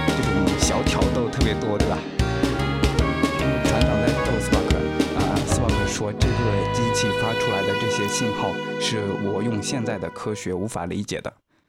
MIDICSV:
0, 0, Header, 1, 6, 480
1, 0, Start_track
1, 0, Key_signature, 5, "minor"
1, 0, Tempo, 393185
1, 762, Time_signature, 4, 2, 24, 8
1, 3645, Tempo, 414365
1, 4605, Tempo, 446097
1, 5565, Tempo, 493016
1, 6525, Tempo, 524017
1, 11425, End_track
2, 0, Start_track
2, 0, Title_t, "Saxophone section"
2, 0, Program_c, 0, 65
2, 0, Note_on_c, 0, 67, 81
2, 98, Note_on_c, 0, 70, 93
2, 271, Note_off_c, 0, 70, 0
2, 285, Note_on_c, 0, 70, 97
2, 559, Note_off_c, 0, 70, 0
2, 588, Note_on_c, 0, 59, 74
2, 589, Note_on_c, 0, 63, 70
2, 589, Note_on_c, 0, 68, 104
2, 718, Note_off_c, 0, 67, 0
2, 1178, Note_off_c, 0, 68, 0
2, 1491, Note_off_c, 0, 59, 0
2, 1492, Note_off_c, 0, 63, 0
2, 1542, Note_on_c, 0, 67, 77
2, 1548, Note_on_c, 0, 58, 58
2, 1549, Note_on_c, 0, 63, 62
2, 2155, Note_off_c, 0, 67, 0
2, 2450, Note_off_c, 0, 58, 0
2, 2450, Note_off_c, 0, 63, 0
2, 2684, Note_on_c, 0, 61, 76
2, 2685, Note_on_c, 0, 58, 72
2, 2692, Note_on_c, 0, 67, 100
2, 3131, Note_off_c, 0, 67, 0
2, 3168, Note_on_c, 0, 68, 98
2, 3441, Note_off_c, 0, 68, 0
2, 3474, Note_on_c, 0, 68, 79
2, 3553, Note_off_c, 0, 68, 0
2, 3563, Note_on_c, 0, 70, 92
2, 3600, Note_off_c, 0, 58, 0
2, 3600, Note_off_c, 0, 61, 0
2, 3650, Note_off_c, 0, 70, 0
2, 3655, Note_on_c, 0, 64, 71
2, 3658, Note_on_c, 0, 67, 67
2, 3658, Note_on_c, 0, 73, 103
2, 4116, Note_off_c, 0, 67, 0
2, 4124, Note_off_c, 0, 73, 0
2, 4130, Note_on_c, 0, 67, 89
2, 4130, Note_on_c, 0, 75, 122
2, 4131, Note_on_c, 0, 70, 79
2, 4497, Note_off_c, 0, 75, 0
2, 4511, Note_on_c, 0, 75, 115
2, 4518, Note_on_c, 0, 68, 89
2, 4519, Note_on_c, 0, 71, 82
2, 4564, Note_off_c, 0, 64, 0
2, 4577, Note_off_c, 0, 67, 0
2, 4578, Note_off_c, 0, 70, 0
2, 4950, Note_off_c, 0, 75, 0
2, 4985, Note_on_c, 0, 73, 101
2, 5066, Note_off_c, 0, 71, 0
2, 5075, Note_off_c, 0, 73, 0
2, 5079, Note_on_c, 0, 71, 98
2, 5376, Note_off_c, 0, 71, 0
2, 5384, Note_on_c, 0, 70, 95
2, 5389, Note_on_c, 0, 67, 65
2, 5390, Note_on_c, 0, 63, 74
2, 5429, Note_off_c, 0, 68, 0
2, 6299, Note_off_c, 0, 67, 0
2, 6300, Note_off_c, 0, 63, 0
2, 6336, Note_off_c, 0, 70, 0
2, 6531, Note_on_c, 0, 71, 93
2, 6693, Note_off_c, 0, 71, 0
2, 7016, Note_on_c, 0, 71, 101
2, 10909, Note_off_c, 0, 71, 0
2, 11425, End_track
3, 0, Start_track
3, 0, Title_t, "Grand piano"
3, 0, Program_c, 1, 0
3, 0, Note_on_c, 1, 51, 72
3, 91, Note_on_c, 1, 55, 84
3, 97, Note_on_c, 1, 58, 76
3, 98, Note_on_c, 1, 61, 83
3, 104, Note_on_c, 1, 63, 78
3, 110, Note_on_c, 1, 70, 89
3, 236, Note_off_c, 1, 55, 0
3, 240, Note_off_c, 1, 58, 0
3, 240, Note_off_c, 1, 61, 0
3, 243, Note_off_c, 1, 63, 0
3, 246, Note_off_c, 1, 70, 0
3, 419, Note_on_c, 1, 55, 73
3, 424, Note_on_c, 1, 58, 74
3, 430, Note_on_c, 1, 61, 75
3, 434, Note_on_c, 1, 63, 74
3, 442, Note_on_c, 1, 70, 83
3, 528, Note_off_c, 1, 51, 0
3, 621, Note_off_c, 1, 55, 0
3, 624, Note_off_c, 1, 58, 0
3, 627, Note_off_c, 1, 61, 0
3, 629, Note_off_c, 1, 63, 0
3, 633, Note_off_c, 1, 70, 0
3, 744, Note_on_c, 1, 59, 105
3, 756, Note_on_c, 1, 51, 108
3, 756, Note_on_c, 1, 63, 109
3, 764, Note_on_c, 1, 68, 110
3, 952, Note_off_c, 1, 59, 0
3, 959, Note_off_c, 1, 51, 0
3, 959, Note_off_c, 1, 63, 0
3, 964, Note_off_c, 1, 68, 0
3, 1046, Note_on_c, 1, 59, 109
3, 1057, Note_on_c, 1, 63, 110
3, 1068, Note_on_c, 1, 68, 111
3, 1176, Note_off_c, 1, 59, 0
3, 1182, Note_off_c, 1, 63, 0
3, 1188, Note_off_c, 1, 68, 0
3, 1225, Note_on_c, 1, 59, 104
3, 1238, Note_on_c, 1, 63, 114
3, 1249, Note_on_c, 1, 71, 99
3, 1432, Note_off_c, 1, 59, 0
3, 1440, Note_off_c, 1, 63, 0
3, 1446, Note_off_c, 1, 71, 0
3, 2186, Note_on_c, 1, 58, 100
3, 2197, Note_on_c, 1, 63, 98
3, 2207, Note_on_c, 1, 70, 112
3, 2391, Note_off_c, 1, 58, 0
3, 2398, Note_off_c, 1, 63, 0
3, 2404, Note_off_c, 1, 70, 0
3, 2670, Note_on_c, 1, 61, 78
3, 2677, Note_on_c, 1, 64, 67
3, 2678, Note_on_c, 1, 46, 69
3, 2689, Note_on_c, 1, 70, 81
3, 2900, Note_off_c, 1, 61, 0
3, 2903, Note_off_c, 1, 64, 0
3, 2909, Note_off_c, 1, 70, 0
3, 3056, Note_on_c, 1, 61, 81
3, 3070, Note_on_c, 1, 64, 69
3, 3079, Note_on_c, 1, 67, 85
3, 3232, Note_off_c, 1, 61, 0
3, 3239, Note_off_c, 1, 64, 0
3, 3244, Note_off_c, 1, 67, 0
3, 3408, Note_off_c, 1, 46, 0
3, 3445, Note_on_c, 1, 61, 82
3, 3454, Note_on_c, 1, 64, 70
3, 3468, Note_on_c, 1, 67, 92
3, 3546, Note_off_c, 1, 61, 0
3, 3551, Note_off_c, 1, 64, 0
3, 3558, Note_off_c, 1, 67, 0
3, 3633, Note_on_c, 1, 61, 80
3, 3639, Note_on_c, 1, 64, 75
3, 3643, Note_on_c, 1, 51, 61
3, 3644, Note_on_c, 1, 67, 64
3, 3649, Note_on_c, 1, 70, 70
3, 3654, Note_on_c, 1, 75, 83
3, 3933, Note_off_c, 1, 61, 0
3, 3936, Note_off_c, 1, 64, 0
3, 3938, Note_off_c, 1, 67, 0
3, 3941, Note_off_c, 1, 70, 0
3, 3943, Note_off_c, 1, 75, 0
3, 4106, Note_on_c, 1, 61, 78
3, 4107, Note_on_c, 1, 64, 80
3, 4115, Note_on_c, 1, 67, 70
3, 4118, Note_on_c, 1, 70, 75
3, 4124, Note_on_c, 1, 75, 88
3, 4264, Note_off_c, 1, 61, 0
3, 4264, Note_off_c, 1, 64, 0
3, 4268, Note_off_c, 1, 67, 0
3, 4269, Note_off_c, 1, 70, 0
3, 4272, Note_off_c, 1, 75, 0
3, 4369, Note_off_c, 1, 51, 0
3, 4402, Note_on_c, 1, 61, 89
3, 4409, Note_on_c, 1, 64, 75
3, 4412, Note_on_c, 1, 67, 78
3, 4419, Note_on_c, 1, 70, 77
3, 4422, Note_on_c, 1, 73, 100
3, 4505, Note_off_c, 1, 61, 0
3, 4509, Note_off_c, 1, 64, 0
3, 4510, Note_off_c, 1, 67, 0
3, 4514, Note_off_c, 1, 70, 0
3, 4515, Note_off_c, 1, 73, 0
3, 4598, Note_on_c, 1, 63, 79
3, 4606, Note_on_c, 1, 51, 70
3, 4606, Note_on_c, 1, 68, 65
3, 4617, Note_on_c, 1, 71, 80
3, 4821, Note_off_c, 1, 63, 0
3, 4824, Note_off_c, 1, 68, 0
3, 4830, Note_off_c, 1, 71, 0
3, 4970, Note_on_c, 1, 63, 84
3, 4980, Note_on_c, 1, 68, 69
3, 4988, Note_on_c, 1, 71, 95
3, 5147, Note_off_c, 1, 63, 0
3, 5152, Note_off_c, 1, 68, 0
3, 5156, Note_off_c, 1, 71, 0
3, 5331, Note_off_c, 1, 51, 0
3, 5358, Note_on_c, 1, 63, 78
3, 5366, Note_on_c, 1, 68, 75
3, 5376, Note_on_c, 1, 73, 87
3, 5463, Note_off_c, 1, 63, 0
3, 5466, Note_off_c, 1, 68, 0
3, 5471, Note_off_c, 1, 73, 0
3, 5552, Note_on_c, 1, 63, 72
3, 5561, Note_on_c, 1, 51, 66
3, 5561, Note_on_c, 1, 67, 69
3, 5571, Note_on_c, 1, 70, 83
3, 5847, Note_off_c, 1, 63, 0
3, 5851, Note_off_c, 1, 67, 0
3, 5856, Note_off_c, 1, 70, 0
3, 6020, Note_on_c, 1, 63, 90
3, 6028, Note_on_c, 1, 67, 89
3, 6038, Note_on_c, 1, 70, 99
3, 6178, Note_off_c, 1, 63, 0
3, 6181, Note_off_c, 1, 67, 0
3, 6186, Note_off_c, 1, 70, 0
3, 6291, Note_off_c, 1, 51, 0
3, 6321, Note_on_c, 1, 63, 92
3, 6331, Note_on_c, 1, 67, 91
3, 6341, Note_on_c, 1, 73, 110
3, 6424, Note_off_c, 1, 63, 0
3, 6429, Note_off_c, 1, 67, 0
3, 6434, Note_off_c, 1, 73, 0
3, 6489, Note_on_c, 1, 56, 84
3, 6509, Note_on_c, 1, 63, 75
3, 6520, Note_on_c, 1, 32, 89
3, 6533, Note_on_c, 1, 66, 75
3, 6554, Note_on_c, 1, 71, 89
3, 6671, Note_off_c, 1, 56, 0
3, 6681, Note_off_c, 1, 63, 0
3, 6687, Note_off_c, 1, 32, 0
3, 6694, Note_off_c, 1, 66, 0
3, 6705, Note_off_c, 1, 71, 0
3, 6970, Note_on_c, 1, 56, 83
3, 6992, Note_on_c, 1, 63, 73
3, 7003, Note_on_c, 1, 32, 86
3, 7011, Note_on_c, 1, 66, 77
3, 7035, Note_on_c, 1, 71, 93
3, 10864, Note_off_c, 1, 56, 0
3, 10886, Note_off_c, 1, 63, 0
3, 10896, Note_off_c, 1, 32, 0
3, 10905, Note_off_c, 1, 66, 0
3, 10928, Note_off_c, 1, 71, 0
3, 11425, End_track
4, 0, Start_track
4, 0, Title_t, "Tonewheel organ"
4, 0, Program_c, 2, 16
4, 0, Note_on_c, 2, 51, 69
4, 0, Note_on_c, 2, 58, 70
4, 0, Note_on_c, 2, 61, 74
4, 0, Note_on_c, 2, 67, 78
4, 713, Note_off_c, 2, 61, 0
4, 732, Note_off_c, 2, 58, 0
4, 747, Note_off_c, 2, 67, 0
4, 764, Note_on_c, 2, 56, 68
4, 771, Note_on_c, 2, 68, 80
4, 773, Note_on_c, 2, 59, 69
4, 1710, Note_off_c, 2, 56, 0
4, 1714, Note_off_c, 2, 68, 0
4, 1715, Note_off_c, 2, 59, 0
4, 1730, Note_on_c, 2, 55, 62
4, 1733, Note_on_c, 2, 67, 83
4, 1735, Note_on_c, 2, 58, 69
4, 2642, Note_off_c, 2, 51, 0
4, 2669, Note_off_c, 2, 58, 0
4, 2672, Note_off_c, 2, 55, 0
4, 2673, Note_off_c, 2, 67, 0
4, 2678, Note_on_c, 2, 61, 67
4, 2680, Note_on_c, 2, 70, 78
4, 2683, Note_on_c, 2, 58, 66
4, 2687, Note_on_c, 2, 49, 72
4, 3630, Note_on_c, 2, 67, 77
4, 3637, Note_off_c, 2, 70, 0
4, 3637, Note_on_c, 2, 51, 67
4, 3638, Note_off_c, 2, 58, 0
4, 4587, Note_off_c, 2, 61, 0
4, 4588, Note_off_c, 2, 67, 0
4, 4591, Note_off_c, 2, 49, 0
4, 4591, Note_off_c, 2, 51, 0
4, 4603, Note_on_c, 2, 59, 66
4, 4605, Note_on_c, 2, 51, 74
4, 4605, Note_on_c, 2, 56, 65
4, 4607, Note_on_c, 2, 68, 90
4, 5553, Note_off_c, 2, 51, 0
4, 5554, Note_off_c, 2, 56, 0
4, 5554, Note_off_c, 2, 59, 0
4, 5555, Note_off_c, 2, 68, 0
4, 5566, Note_on_c, 2, 51, 71
4, 5566, Note_on_c, 2, 58, 65
4, 5567, Note_on_c, 2, 55, 66
4, 5568, Note_on_c, 2, 67, 84
4, 6514, Note_off_c, 2, 51, 0
4, 6516, Note_off_c, 2, 55, 0
4, 6516, Note_off_c, 2, 58, 0
4, 6517, Note_off_c, 2, 67, 0
4, 6517, Note_on_c, 2, 56, 73
4, 6518, Note_on_c, 2, 66, 82
4, 6522, Note_on_c, 2, 59, 67
4, 6526, Note_on_c, 2, 51, 73
4, 10411, Note_off_c, 2, 56, 0
4, 10411, Note_off_c, 2, 66, 0
4, 10415, Note_off_c, 2, 59, 0
4, 10419, Note_off_c, 2, 51, 0
4, 11425, End_track
5, 0, Start_track
5, 0, Title_t, "Fingered electric bass"
5, 0, Program_c, 3, 33
5, 0, Note_on_c, 3, 39, 102
5, 212, Note_off_c, 3, 39, 0
5, 282, Note_on_c, 3, 37, 109
5, 689, Note_off_c, 3, 37, 0
5, 758, Note_on_c, 3, 39, 103
5, 960, Note_off_c, 3, 39, 0
5, 1052, Note_on_c, 3, 39, 102
5, 1179, Note_off_c, 3, 39, 0
5, 1241, Note_on_c, 3, 39, 107
5, 1441, Note_off_c, 3, 39, 0
5, 1720, Note_on_c, 3, 39, 106
5, 1920, Note_off_c, 3, 39, 0
5, 2199, Note_on_c, 3, 39, 114
5, 2399, Note_off_c, 3, 39, 0
5, 2675, Note_on_c, 3, 34, 92
5, 2927, Note_off_c, 3, 34, 0
5, 2963, Note_on_c, 3, 35, 84
5, 3124, Note_off_c, 3, 35, 0
5, 3157, Note_on_c, 3, 37, 90
5, 3571, Note_off_c, 3, 37, 0
5, 3644, Note_on_c, 3, 39, 112
5, 4046, Note_off_c, 3, 39, 0
5, 4115, Note_on_c, 3, 37, 109
5, 4369, Note_off_c, 3, 37, 0
5, 4413, Note_on_c, 3, 38, 102
5, 4575, Note_off_c, 3, 38, 0
5, 4603, Note_on_c, 3, 39, 94
5, 4848, Note_off_c, 3, 39, 0
5, 4888, Note_on_c, 3, 37, 93
5, 5045, Note_off_c, 3, 37, 0
5, 5066, Note_on_c, 3, 35, 97
5, 5486, Note_off_c, 3, 35, 0
5, 5560, Note_on_c, 3, 39, 95
5, 6025, Note_on_c, 3, 30, 102
5, 6039, Note_off_c, 3, 39, 0
5, 6283, Note_off_c, 3, 30, 0
5, 6330, Note_on_c, 3, 31, 98
5, 6495, Note_off_c, 3, 31, 0
5, 6524, Note_on_c, 3, 32, 100
5, 6689, Note_off_c, 3, 32, 0
5, 7003, Note_on_c, 3, 32, 90
5, 10897, Note_off_c, 3, 32, 0
5, 11425, End_track
6, 0, Start_track
6, 0, Title_t, "Drums"
6, 95, Note_on_c, 9, 51, 65
6, 98, Note_on_c, 9, 38, 115
6, 218, Note_off_c, 9, 51, 0
6, 220, Note_off_c, 9, 38, 0
6, 281, Note_on_c, 9, 51, 102
6, 403, Note_off_c, 9, 51, 0
6, 572, Note_on_c, 9, 38, 127
6, 577, Note_on_c, 9, 51, 69
6, 694, Note_off_c, 9, 38, 0
6, 699, Note_off_c, 9, 51, 0
6, 763, Note_on_c, 9, 36, 110
6, 763, Note_on_c, 9, 38, 101
6, 763, Note_on_c, 9, 49, 86
6, 885, Note_off_c, 9, 36, 0
6, 885, Note_off_c, 9, 38, 0
6, 885, Note_off_c, 9, 49, 0
6, 1054, Note_on_c, 9, 38, 110
6, 1057, Note_on_c, 9, 36, 112
6, 1176, Note_off_c, 9, 38, 0
6, 1179, Note_off_c, 9, 36, 0
6, 1239, Note_on_c, 9, 38, 121
6, 1242, Note_on_c, 9, 36, 113
6, 1361, Note_off_c, 9, 38, 0
6, 1364, Note_off_c, 9, 36, 0
6, 1718, Note_on_c, 9, 38, 108
6, 1721, Note_on_c, 9, 36, 114
6, 1840, Note_off_c, 9, 38, 0
6, 1843, Note_off_c, 9, 36, 0
6, 2200, Note_on_c, 9, 36, 127
6, 2200, Note_on_c, 9, 38, 120
6, 2200, Note_on_c, 9, 49, 91
6, 2322, Note_off_c, 9, 38, 0
6, 2322, Note_off_c, 9, 49, 0
6, 2323, Note_off_c, 9, 36, 0
6, 2678, Note_on_c, 9, 36, 109
6, 2678, Note_on_c, 9, 49, 98
6, 2800, Note_off_c, 9, 36, 0
6, 2800, Note_off_c, 9, 49, 0
6, 2969, Note_on_c, 9, 38, 115
6, 2969, Note_on_c, 9, 51, 58
6, 3091, Note_off_c, 9, 38, 0
6, 3092, Note_off_c, 9, 51, 0
6, 3165, Note_on_c, 9, 51, 74
6, 3287, Note_off_c, 9, 51, 0
6, 3454, Note_on_c, 9, 38, 107
6, 3463, Note_on_c, 9, 51, 67
6, 3466, Note_on_c, 9, 36, 97
6, 3576, Note_off_c, 9, 38, 0
6, 3585, Note_off_c, 9, 51, 0
6, 3589, Note_off_c, 9, 36, 0
6, 3646, Note_on_c, 9, 36, 120
6, 3646, Note_on_c, 9, 51, 70
6, 3762, Note_off_c, 9, 36, 0
6, 3762, Note_off_c, 9, 51, 0
6, 3930, Note_on_c, 9, 51, 64
6, 3933, Note_on_c, 9, 38, 112
6, 4046, Note_off_c, 9, 51, 0
6, 4049, Note_off_c, 9, 38, 0
6, 4112, Note_on_c, 9, 51, 93
6, 4228, Note_off_c, 9, 51, 0
6, 4411, Note_on_c, 9, 38, 127
6, 4416, Note_on_c, 9, 51, 68
6, 4527, Note_off_c, 9, 38, 0
6, 4532, Note_off_c, 9, 51, 0
6, 4601, Note_on_c, 9, 51, 76
6, 4604, Note_on_c, 9, 36, 116
6, 4709, Note_off_c, 9, 51, 0
6, 4712, Note_off_c, 9, 36, 0
6, 4884, Note_on_c, 9, 38, 121
6, 4884, Note_on_c, 9, 51, 54
6, 4992, Note_off_c, 9, 38, 0
6, 4992, Note_off_c, 9, 51, 0
6, 5075, Note_on_c, 9, 51, 81
6, 5183, Note_off_c, 9, 51, 0
6, 5368, Note_on_c, 9, 38, 120
6, 5376, Note_on_c, 9, 51, 67
6, 5379, Note_on_c, 9, 36, 97
6, 5476, Note_off_c, 9, 38, 0
6, 5483, Note_off_c, 9, 51, 0
6, 5487, Note_off_c, 9, 36, 0
6, 5563, Note_on_c, 9, 36, 127
6, 5564, Note_on_c, 9, 51, 72
6, 5661, Note_off_c, 9, 36, 0
6, 5662, Note_off_c, 9, 51, 0
6, 5847, Note_on_c, 9, 51, 65
6, 5849, Note_on_c, 9, 38, 127
6, 5944, Note_off_c, 9, 51, 0
6, 5946, Note_off_c, 9, 38, 0
6, 6031, Note_on_c, 9, 38, 68
6, 6128, Note_off_c, 9, 38, 0
6, 6192, Note_on_c, 9, 38, 77
6, 6289, Note_off_c, 9, 38, 0
6, 6355, Note_on_c, 9, 43, 123
6, 6452, Note_off_c, 9, 43, 0
6, 6525, Note_on_c, 9, 36, 97
6, 6525, Note_on_c, 9, 38, 81
6, 6617, Note_off_c, 9, 36, 0
6, 6617, Note_off_c, 9, 38, 0
6, 7004, Note_on_c, 9, 49, 90
6, 7005, Note_on_c, 9, 36, 105
6, 7096, Note_off_c, 9, 36, 0
6, 7096, Note_off_c, 9, 49, 0
6, 11425, End_track
0, 0, End_of_file